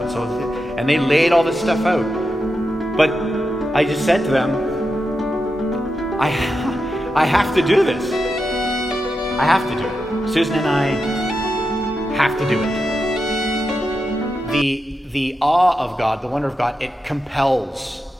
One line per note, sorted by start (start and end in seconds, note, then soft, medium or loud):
0.00 0.15 B3 loud
0.00 0.29 F#4 loud
0.00 0.56 B4 medium
0.00 0.69 D5 medium
0.16 0.29 B3 loud
0.29 0.40 F#4 medium
0.42 0.55 F#4 loud
0.56 0.63 B4 medium
0.69 0.81 D5 medium
0.82 0.93 B3 loud
0.95 1.07 B3 loud
1.08 1.20 F#4 medium
1.21 1.34 F#4 loud
1.35 1.42 B4 loud
1.48 1.61 A4 medium
1.61 1.73 A3 loud
1.75 1.87 A3 loud
1.88 1.99 E4 medium
2.01 2.14 E4 loud
2.14 2.22 F#4 loud
2.28 2.40 A4 medium
2.41 2.52 A3 loud
2.54 2.67 A3 loud
2.68 2.79 E4 medium
2.80 2.93 E4 loud
2.94 3.01 F#4 loud
3.07 3.20 A4 medium
3.20 3.32 A3 medium
3.34 3.47 A3 loud
3.47 3.60 E4 medium
3.61 3.73 D4 loud
3.73 3.81 F#4 loud
3.87 4.00 A4 medium
4.00 4.11 A3 loud
4.13 4.26 A3 loud
4.26 4.39 D4 medium
4.40 4.53 D4 loud
4.53 4.61 F#4 loud
4.66 4.79 A4 medium
4.79 4.91 A3 medium
4.93 5.06 A3 medium
5.06 5.18 D4 medium
5.19 5.32 D4 loud
5.32 5.40 F#4 medium
5.46 5.59 A4 medium
5.59 5.72 A3 loud
5.72 5.85 B3 loud
5.85 5.97 E4 medium
5.98 6.11 E4 loud
6.12 6.20 G4 loud
6.26 6.38 B4 medium
6.38 6.50 B3 loud
6.52 6.65 B3 loud
6.65 6.77 E4 medium
6.79 6.92 E4 loud
6.92 7.00 G4 medium
7.05 7.18 B4 medium
7.19 7.31 B3 loud
7.32 7.45 B3 loud
7.46 7.57 E4 medium
7.59 7.71 E4 loud
7.72 7.80 G4 loud
7.85 7.98 B3 loud
7.99 8.10 F#4 medium
8.11 8.24 F#4 loud
8.11 8.39 E5 loud
8.25 8.32 B4 loud
8.38 8.51 D5 medium
8.38 8.92 F#5 loud
8.51 8.63 B3 loud
8.65 8.77 B3 loud
8.79 8.90 F#4 medium
8.91 9.04 F#4 loud
8.91 9.17 D5 medium
9.05 9.12 B4 loud
9.17 9.67 D5 medium
9.17 9.31 D5 medium
9.31 9.42 B3 loud
9.44 9.57 B3 loud
9.57 9.69 F#4 medium
9.70 9.83 F#4 loud
9.83 9.91 B4 loud
9.97 10.10 A4 medium
10.10 10.22 A3 loud
10.24 10.37 A3 loud
10.37 10.49 E4 medium
10.50 10.63 E4 loud
10.50 11.05 E5 medium
10.64 10.71 F#4 loud
10.76 10.89 A4 medium
10.90 11.02 A3 loud
11.04 11.16 A3 loud
11.04 11.32 F#5 loud
11.17 11.29 E4 medium
11.30 11.43 E4 loud
11.30 11.83 A5 loud
11.44 11.51 F#4 loud
11.57 11.70 A4 medium
11.71 11.82 A3 medium
11.83 11.96 A3 loud
11.96 12.09 E4 medium
12.10 12.22 D4 loud
12.22 12.30 F#4 loud
12.35 12.49 A4 medium
12.35 12.65 C#5 medium
12.49 12.61 A3 loud
12.62 12.75 A3 loud
12.62 13.18 E5 loud
12.75 12.87 D4 medium
12.89 13.02 D4 loud
13.02 13.10 F#4 loud
13.15 13.28 A4 medium
13.15 13.70 F#5 loud
13.28 13.40 A3 medium
13.42 13.55 A3 loud
13.55 13.67 D4 medium
13.69 13.82 D4 loud
13.69 14.09 C#5 medium
13.81 13.90 F#4 loud
13.95 14.08 A4 medium
14.08 14.21 A3 loud
14.21 14.34 B3 loud
14.35 14.47 E4 medium
14.48 14.61 E4 loud
14.48 14.62 D5 medium